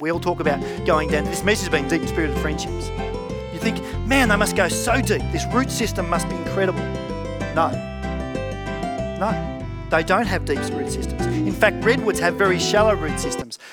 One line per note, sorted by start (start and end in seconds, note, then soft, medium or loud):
0.13 0.61 F1 medium
0.13 0.74 F2 medium
0.13 1.05 F4 medium
0.44 0.60 F3 medium
0.44 0.60 G3 medium
0.44 0.55 A3 medium
0.44 0.61 C4 medium
0.44 0.55 F4 medium
0.44 0.60 G4 medium
0.44 0.55 C5 medium
0.44 0.55 G5 medium
0.61 0.77 C4 soft
0.61 0.76 G4 medium
0.61 0.76 G#4 medium
0.77 1.24 C2 medium
0.77 1.37 A2 medium
0.77 0.92 A4 medium
0.93 1.09 B4 loud
1.08 1.39 F3 medium
1.08 1.39 G3 medium
1.08 1.18 A3 medium
1.08 1.39 C4 medium
1.08 1.18 F4 medium
1.08 2.64 G4 loud
1.08 1.40 G4 medium
1.08 1.24 C5 medium
1.08 1.18 C5 medium
1.08 1.18 G5 medium
1.25 1.40 C#5 loud
1.40 1.87 F1 medium
1.40 2.01 F2 medium
1.40 1.56 C5 medium
1.56 1.71 B4 medium
1.71 1.87 F3 medium
1.71 1.88 G3 medium
1.71 1.81 A3 medium
1.71 1.88 C4 loud
1.71 1.81 F4 medium
1.71 1.86 G4 medium
1.71 1.88 A4 medium
1.71 1.81 C5 medium
1.71 1.81 G5 loud
1.87 2.04 C4 soft
1.87 2.03 G4 medium
1.87 2.02 G4 medium
2.03 2.50 C2 medium
2.03 2.64 A2 medium
2.03 2.19 A4 loud
2.19 2.35 G4 medium
2.35 2.65 F3 medium
2.35 2.66 G3 medium
2.35 2.44 A3 medium
2.35 2.66 C4 medium
2.35 2.51 F4 medium
2.35 2.44 F4 medium
2.35 2.66 G4 medium
2.35 2.45 C5 loud
2.35 2.45 G5 medium
2.52 2.67 E4 medium
2.66 3.13 F1 medium
2.66 3.27 F2 medium
2.66 2.82 F4 medium
2.66 3.26 A4 loud
2.82 2.98 G4 medium
2.97 3.28 F3 medium
2.97 3.28 G3 medium
2.97 3.07 A3 medium
2.97 3.29 C4 medium
2.97 3.08 F4 medium
2.97 3.29 G4 medium
2.97 3.14 A4 medium
2.97 3.08 C5 medium
2.97 3.08 G5 medium
3.14 3.29 B4 medium
3.29 3.77 C2 medium
3.29 3.90 A2 medium
3.29 3.95 A4 loud
3.29 3.89 C5 medium
3.61 3.77 F3 medium
3.61 3.77 G3 medium
3.61 3.71 A3 medium
3.61 3.78 C4 medium
3.61 3.71 F4 medium
3.61 3.76 G4 medium
3.61 3.71 C5 loud
3.61 3.71 G5 medium
3.77 3.94 C4 soft
3.77 3.93 G4 medium
3.93 4.40 F1 medium
3.93 4.54 F2 medium
3.93 4.09 F4 loud
4.09 5.00 A4 loud
4.24 4.55 F3 medium
4.24 4.55 G3 medium
4.24 4.34 A3 medium
4.24 4.55 C4 medium
4.24 4.34 F4 medium
4.24 4.55 G4 loud
4.24 4.40 B4 medium
4.24 4.34 C5 medium
4.24 4.34 G5 medium
4.40 4.55 G#4 medium
4.56 4.83 A1 medium
4.56 4.87 A2 medium
4.56 4.71 A4 medium
4.72 4.87 C5 loud
4.87 5.15 B1 medium
4.87 5.18 B2 medium
4.87 4.97 A3 medium
4.87 4.97 F4 medium
4.87 4.97 C5 medium
4.87 5.03 F5 medium
4.87 4.97 G5 loud
5.03 5.19 A5 loud
5.19 5.67 C2 medium
5.19 5.80 C3 medium
5.19 7.74 E4 loud
5.19 5.35 G5 medium
5.36 5.51 F5 medium
5.50 5.81 E3 medium
5.50 5.81 G3 medium
5.50 5.60 C4 medium
5.50 5.82 C4 medium
5.50 5.60 E4 medium
5.50 5.82 E4 medium
5.50 5.60 C5 medium
5.50 5.67 E5 medium
5.50 5.60 G5 loud
5.67 5.82 D5 medium
5.82 6.30 G1 medium
5.82 6.43 G2 medium
5.82 5.98 E5 loud
5.99 6.14 D5 medium
6.14 6.29 E3 medium
6.14 6.30 G3 medium
6.14 6.23 C4 medium
6.14 6.30 C4 medium
6.14 6.23 E4 medium
6.14 6.29 E4 medium
6.14 6.30 C5 medium
6.14 6.23 C5 loud
6.14 6.24 G5 loud
6.30 6.46 C4 soft
6.30 6.45 E4 medium
6.30 6.45 B4 medium
6.45 6.92 C2 medium
6.45 7.06 C3 loud
6.45 6.61 C5 medium
6.62 6.77 E4 medium
6.76 7.07 E3 medium
6.76 7.07 G3 medium
6.76 6.86 C4 medium
6.76 7.07 C4 medium
6.76 6.86 E4 medium
6.76 7.08 E4 medium
6.76 6.93 G4 medium
6.76 6.86 C5 medium
6.76 6.86 G5 medium
6.95 7.09 C5 medium
7.08 7.56 G1 medium
7.08 7.69 G2 medium
7.08 7.24 B4 medium
7.25 7.40 C5 medium
7.40 7.55 E3 medium
7.40 7.56 G3 medium
7.40 7.49 C4 medium
7.40 7.56 C4 medium
7.40 7.49 E4 medium
7.40 7.54 E4 medium
7.40 7.50 C5 medium
7.40 7.56 D5 loud
7.40 7.50 G5 medium
7.55 7.72 C4 soft
7.55 7.71 E4 medium
7.55 7.71 D#5 medium
7.71 8.18 C2 medium
7.71 8.32 C3 medium
7.71 9.29 G4 loud
7.71 8.17 E5 loud
8.02 8.19 E3 medium
8.02 8.19 G3 medium
8.02 8.12 C4 medium
8.02 8.19 C4 loud
8.02 8.12 E4 medium
8.02 8.19 E4 loud
8.02 8.12 C5 medium
8.02 8.12 G5 medium
8.20 8.35 C4 medium
8.20 8.35 E4 medium
8.20 8.35 D5 medium
8.35 8.82 G1 medium
8.35 8.95 G2 medium
8.35 8.50 C5 loud
8.51 8.66 D5 loud
8.66 8.81 E3 medium
8.66 8.82 G3 medium
8.66 8.75 C4 medium
8.66 8.82 C4 medium
8.66 8.75 E4 medium
8.66 8.81 E4 medium
8.66 8.75 C5 medium
8.66 8.82 E5 medium
8.66 8.75 G5 medium
8.82 8.98 C4 medium
8.82 8.97 E4 medium
8.82 8.98 F5 loud
8.98 9.45 C2 medium
8.98 9.58 C3 medium
8.98 9.27 E5 medium
9.28 9.45 E3 medium
9.28 9.45 G3 medium
9.28 9.38 C4 medium
9.28 9.45 C4 medium
9.28 9.38 E4 medium
9.28 9.44 E4 medium
9.28 9.59 G4 medium
9.28 9.38 C5 medium
9.28 9.38 G5 medium
9.45 9.61 C4 soft
9.45 9.60 E4 medium
9.60 10.08 G1 medium
9.60 9.90 B2 medium
9.60 9.90 E4 medium
9.92 10.23 A2 medium
9.92 10.01 C4 medium
9.92 10.01 E4 medium
9.92 10.10 E4 medium
9.92 10.01 C5 medium
9.92 10.02 G5 loud
10.09 10.24 C4 medium
10.24 10.47 G1 medium
10.24 10.84 G2 medium
10.24 11.52 B3 medium
10.54 10.82 D2 medium
10.54 10.85 D3 medium
10.54 10.85 G3 medium
10.54 10.85 B3 medium
10.54 10.65 B3 medium
10.54 10.86 G4 medium
10.54 10.65 G4 medium
10.54 10.71 A4 medium
10.54 10.65 D5 medium
10.54 10.65 G5 medium
10.71 10.87 F#4 medium
10.87 11.14 C2 medium
10.87 11.17 D3 medium
10.87 11.02 G4 loud
11.03 11.19 E4 medium
11.18 11.45 B1 medium
11.18 11.48 D3 medium
11.18 11.49 G3 medium
11.18 11.28 B3 medium
11.18 11.49 B3 medium
11.18 11.34 F4 loud
11.18 11.28 G4 medium
11.18 11.49 G4 medium
11.18 11.28 D5 medium
11.18 11.28 G5 loud
11.34 11.51 D#4 medium
11.50 11.97 A1 medium
11.50 12.10 A2 medium
11.50 12.44 C4 loud
11.50 11.65 E4 medium
11.65 11.81 F4 medium
11.81 11.97 E3 medium
11.81 11.91 B3 medium
11.81 11.97 B3 medium
11.81 11.97 C4 medium
11.81 11.91 E4 medium
11.81 11.96 E4 medium
11.81 11.97 G4 medium
11.81 11.91 C5 loud
11.81 11.91 A5 medium
11.97 12.13 C4 soft
11.97 12.12 E4 medium
11.97 12.13 A4 medium
12.13 12.73 E2 loud
12.13 12.60 E2 medium
12.13 12.29 C5 loud
12.29 12.45 B4 medium
12.44 12.75 E3 medium
12.44 12.54 B3 medium
12.44 12.75 B3 medium
12.44 12.75 C4 medium
12.44 12.54 E4 loud
12.44 12.78 E4 loud
12.44 12.75 E4 loud
12.44 12.60 A4 medium
12.44 12.54 C5 loud
12.44 12.54 A5 loud
12.61 12.76 F#4 medium
12.76 13.23 F1 medium
12.76 13.07 F3 loud
12.76 13.42 G4 loud
12.76 13.21 G4 medium
13.08 13.23 F3 medium
13.08 13.24 G3 medium
13.08 13.17 C4 medium
13.08 13.24 C4 medium
13.08 13.17 F4 medium
13.08 13.22 F4 medium
13.08 13.18 C5 loud
13.08 13.18 G5 loud
13.23 13.40 C4 medium
13.23 13.39 F4 medium
13.23 13.38 B4 medium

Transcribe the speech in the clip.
We all talk about going down. This message has been deep spirited friendships. You think, man, they must go so deep. This root system must be incredible. No. No. They don't have deep root systems. In fact, redwoods have very shallow root systems.